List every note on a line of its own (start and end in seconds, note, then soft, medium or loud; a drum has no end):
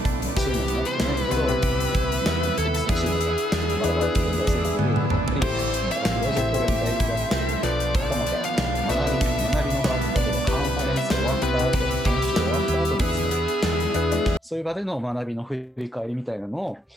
0.00 0.35 B2 medium
0.00 0.36 F3 medium
0.00 0.43 A3 medium
0.00 0.37 B3 medium
0.00 0.39 B3 medium
0.00 0.38 D4 medium
0.00 0.37 F4 medium
0.00 0.38 F4 medium
0.00 0.38 A4 loud
0.00 0.34 B4 medium
0.00 0.34 A5 medium
0.00 0.34 D6 medium
0.05 0.28 B1 loud
0.05 0.43 D4 medium
0.05 kick medium
0.05 closed hi-hat medium
0.22 closed hi-hat medium
0.36 0.82 C2 loud
0.36 0.68 C3 medium
0.36 1.08 C3 medium
0.36 3.55 E3 medium
0.36 0.68 G3 medium
0.36 0.66 C4 medium
0.36 1.08 E4 medium
0.36 1.08 G4 medium
0.36 1.62 G4 medium
0.36 0.87 G4 loud
0.36 1.09 B4 medium
0.36 2.87 E5 medium
0.36 2.87 B5 medium
0.36 5.38 E6 medium
0.36 kick loud
0.36 closed hi-hat medium
0.54 closed hi-hat medium
0.67 1.63 G3 soft
0.67 1.31 B3 medium
0.67 1.62 C4 medium
0.67 closed hi-hat medium
0.85 1.32 C5 loud
0.85 closed hi-hat medium
1.00 1.22 C2 loud
1.00 1.94 E4 medium
1.00 snare loud
1.00 tambourine medium
1.17 closed hi-hat medium
1.31 1.54 C2 loud
1.31 2.26 B3 medium
1.31 1.44 C4 medium
1.31 1.44 E4 medium
1.31 1.44 G4 medium
1.31 2.62 B4 loud
1.31 1.45 B4 medium
1.31 closed hi-hat medium
1.48 2.43 C3 medium
1.48 2.43 E4 medium
1.48 2.44 G4 medium
1.48 2.44 B4 medium
1.48 closed hi-hat medium
1.61 1.86 C2 loud
1.61 2.88 C3 medium
1.61 2.88 G3 medium
1.61 2.89 G4 medium
1.61 kick medium
1.61 closed hi-hat medium
1.80 closed hi-hat medium
1.94 2.17 C2 loud
1.94 2.57 E4 medium
1.94 kick medium
1.94 closed hi-hat medium
2.12 closed hi-hat medium
2.26 2.49 E2 medium
2.26 2.89 B3 medium
2.26 snare loud
2.26 tambourine medium
2.43 closed hi-hat medium
2.57 2.80 D#2 medium
2.57 3.52 E4 medium
2.57 2.89 A4 medium
2.57 closed hi-hat medium
2.74 closed hi-hat medium
2.88 3.35 E2 loud
2.88 3.20 E3 medium
2.88 3.20 B3 medium
2.88 3.21 B3 medium
2.88 3.61 D4 medium
2.88 3.61 E4 medium
2.88 3.19 E4 medium
2.88 3.61 G#4 medium
2.88 4.75 G#4 medium
2.88 4.14 G#4 medium
2.88 3.61 B4 medium
2.88 5.39 D5 medium
2.88 5.39 G#5 medium
2.88 kick loud
2.88 closed hi-hat medium
3.06 closed hi-hat medium
3.20 3.83 B3 medium
3.20 4.15 B3 soft
3.20 4.19 E4 medium
3.20 closed hi-hat medium
3.38 closed hi-hat medium
3.52 3.75 E2 loud
3.52 4.46 D4 medium
3.52 snare loud
3.52 tambourine medium
3.70 closed hi-hat soft
3.84 4.07 E2 loud
3.84 4.78 B3 medium
3.84 3.97 D4 medium
3.84 3.97 E4 medium
3.84 3.97 G#4 medium
3.84 3.97 B4 medium
3.84 closed hi-hat medium
4.01 4.96 D4 medium
4.01 4.96 E4 medium
4.01 4.96 G#4 medium
4.01 4.96 B4 loud
4.01 closed hi-hat medium
4.14 4.38 E2 loud
4.14 5.42 E3 medium
4.14 5.42 B3 medium
4.14 5.42 G#4 medium
4.14 kick medium
4.14 closed hi-hat medium
4.19 7.66 E4 medium
4.33 closed hi-hat medium
4.47 4.70 E2 medium
4.47 5.09 D4 medium
4.47 4.63 D5 medium
4.47 kick medium
4.47 closed hi-hat medium
4.65 4.78 E5 medium
4.65 closed hi-hat medium
4.79 5.01 G#2 medium
4.79 5.49 B3 medium
4.79 4.95 G#5 medium
4.79 high tom medium
4.96 5.39 B5 medium
4.96 mid tom medium
5.10 5.33 G#1 medium
5.10 5.49 D4 medium
5.10 mid tom medium
5.28 floor tom loud
5.41 5.87 A1 loud
5.41 5.73 A2 medium
5.41 7.63 E3 medium
5.41 5.73 E3 medium
5.41 5.71 A3 medium
5.41 6.14 E4 medium
5.41 6.14 G4 medium
5.41 6.67 G4 medium
5.41 7.61 A4 medium
5.41 6.14 A4 medium
5.41 5.88 C5 loud
5.41 6.14 C5 medium
5.41 7.61 G5 medium
5.41 7.61 C6 loud
5.41 kick loud
5.41 crash medium
5.59 closed hi-hat medium
5.73 6.67 E3 soft
5.73 6.69 A3 medium
5.73 6.35 C4 medium
5.73 closed hi-hat medium
5.91 6.37 F5 loud
5.91 closed hi-hat medium
6.05 6.28 A1 medium
6.05 6.98 E4 medium
6.05 snare loud
6.05 tambourine medium
6.23 closed hi-hat medium
6.36 6.59 A1 medium
6.36 7.30 C4 medium
6.36 6.49 E4 medium
6.36 6.50 G4 medium
6.36 6.50 A4 medium
6.36 6.50 C5 medium
6.36 7.64 E5 loud
6.36 closed hi-hat medium
6.54 7.48 E4 medium
6.54 7.49 G4 medium
6.54 7.49 A4 medium
6.54 7.49 C5 medium
6.54 closed hi-hat medium
6.67 6.91 A1 loud
6.67 7.62 A2 medium
6.67 7.63 E3 medium
6.67 7.62 A3 medium
6.67 7.70 G4 medium
6.67 kick medium
6.67 closed hi-hat medium
6.86 closed hi-hat medium
7.00 7.23 A1 loud
7.00 7.70 E4 medium
7.00 kick medium
7.00 closed hi-hat medium
7.17 closed hi-hat medium
7.31 7.54 C2 medium
7.31 7.70 C4 medium
7.31 snare loud
7.31 tambourine medium
7.49 closed hi-hat medium
7.63 8.31 B1 loud
7.63 8.27 B2 medium
7.63 7.94 F3 medium
7.63 8.26 F3 medium
7.63 8.25 B3 medium
7.63 8.64 D4 medium
7.63 8.65 F4 medium
7.63 8.65 A4 medium
7.63 10.44 B4 medium
7.63 8.65 B4 medium
7.63 7.94 D5 medium
7.63 10.44 A5 medium
7.63 10.44 D6 medium
7.63 closed hi-hat medium
7.80 closed hi-hat medium
7.95 10.47 F3 medium
7.95 9.20 A4 medium
7.95 8.44 D5 loud
7.95 kick loud
7.95 closed hi-hat medium
8.12 closed hi-hat medium
8.26 9.21 F3 soft
8.26 9.24 B3 medium
8.26 8.89 B3 medium
8.26 closed hi-hat medium
8.44 8.90 F5 loud
8.44 closed hi-hat medium
8.58 8.80 B1 loud
8.58 9.51 D4 medium
8.58 snare loud
8.58 tambourine medium
8.75 closed hi-hat soft
8.89 9.12 B1 loud
8.89 9.84 B3 medium
8.89 9.02 D4 medium
8.89 9.02 F4 medium
8.89 9.02 A4 medium
8.89 9.03 B4 medium
8.89 10.16 E5 loud
8.89 closed hi-hat medium
9.06 10.01 D4 medium
9.06 10.01 F4 medium
9.06 10.02 A4 medium
9.06 10.02 B4 medium
9.06 closed hi-hat medium
9.20 9.44 B1 loud
9.20 10.46 B2 medium
9.20 10.47 F3 medium
9.20 10.47 A4 medium
9.20 kick medium
9.20 closed hi-hat medium
9.25 10.48 B3 medium
9.39 closed hi-hat medium
9.53 9.75 B1 medium
9.53 10.14 D4 medium
9.53 kick medium
9.53 closed hi-hat medium
9.70 closed hi-hat medium
9.84 10.07 B1 loud
9.84 10.78 B3 medium
9.84 snare loud
9.84 tambourine medium
10.02 closed hi-hat medium
10.16 10.38 B1 medium
10.16 10.54 D4 medium
10.16 10.45 D5 loud
10.16 kick medium
10.16 closed hi-hat medium
10.33 closed hi-hat medium
10.47 10.93 C2 loud
10.47 10.79 C3 medium
10.47 11.19 C3 medium
10.47 13.00 G3 medium
10.47 10.79 G3 medium
10.47 10.77 C4 medium
10.47 11.19 E4 medium
10.47 11.19 G4 medium
10.47 11.72 G4 medium
10.47 11.19 B4 medium
10.47 10.98 B4 medium
10.47 12.97 E5 medium
10.47 12.97 B5 medium
10.47 14.37 E6 loud
10.47 kick loud
10.47 closed hi-hat medium
10.64 closed hi-hat medium
10.78 11.74 G3 medium
10.78 11.42 B3 medium
10.78 11.73 C4 medium
10.78 closed hi-hat medium
10.96 11.10 E5 loud
10.96 closed hi-hat medium
11.10 11.33 C2 loud
11.10 12.05 E4 medium
11.10 11.43 C5 medium
11.10 snare loud
11.10 tambourine medium
11.28 closed hi-hat soft
11.42 11.65 C2 loud
11.42 12.36 B3 medium
11.42 11.55 C4 medium
11.42 11.55 E4 medium
11.42 11.55 G4 medium
11.42 11.55 B4 medium
11.42 11.73 B4 medium
11.42 closed hi-hat medium
11.59 12.54 C3 medium
11.59 12.54 E4 medium
11.59 12.54 G4 medium
11.59 12.54 B4 medium
11.59 closed hi-hat medium
11.72 11.96 C2 loud
11.72 12.99 C3 medium
11.72 12.99 G3 medium
11.72 13.00 G4 medium
11.72 12.06 B4 loud
11.72 kick medium
11.72 closed hi-hat medium
11.91 closed hi-hat medium
12.05 12.28 C2 loud
12.05 12.68 E4 medium
12.05 12.96 G4 medium
12.05 kick medium
12.05 closed hi-hat medium
12.22 closed hi-hat medium
12.36 12.59 E2 medium
12.36 12.99 B3 medium
12.36 snare loud
12.36 tambourine medium
12.54 closed hi-hat medium
12.68 12.91 D#2 loud
12.68 13.62 E4 medium
12.68 closed hi-hat medium
12.85 closed hi-hat medium
12.99 13.45 E2 loud
12.99 13.31 E3 medium
12.99 13.30 B3 medium
12.99 13.31 B3 medium
12.99 13.71 D4 medium
12.99 13.72 E4 medium
12.99 13.30 E4 medium
12.99 13.72 G#4 medium
12.99 14.25 G#4 medium
12.99 14.37 G#4 medium
12.99 13.72 B4 medium
12.99 14.37 D5 medium
12.99 14.37 E5 medium
12.99 kick loud
12.99 closed hi-hat medium
13.17 closed hi-hat medium
13.31 13.93 B3 medium
13.31 14.26 B3 soft
13.31 14.29 E4 medium
13.31 closed hi-hat medium
13.48 closed hi-hat medium
13.63 13.86 E2 loud
13.63 14.37 D4 medium
13.63 snare loud
13.63 tambourine medium
13.80 closed hi-hat soft
13.94 14.17 E2 loud
13.94 14.37 B3 medium
13.94 14.07 D4 medium
13.94 14.08 E4 medium
13.94 14.08 G#4 medium
13.94 14.08 B4 medium
13.94 14.11 D5 medium
13.94 closed hi-hat medium
14.11 14.37 G#3 medium
14.11 14.37 D4 medium
14.11 14.37 E4 medium
14.11 14.37 B4 loud
14.11 14.25 E5 medium
14.11 closed hi-hat medium
14.24 14.37 E2 loud
14.24 14.37 E3 medium
14.24 14.37 B3 medium
14.24 14.37 G#4 medium
14.24 14.37 E5 medium
14.24 kick medium
14.24 snare medium
14.29 14.37 E4 medium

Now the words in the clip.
あのチームになってないけど、なんでしょうね、あの複数チームが、えっとバラバラと点在しているグループだったり、うん。あとプロジェクト全体だったり、はたまたあの学び学びの場、例えばカンファレンス終わった後、研修終わった後に使えるとか、そういう場での学びの振り返りみたいなのを、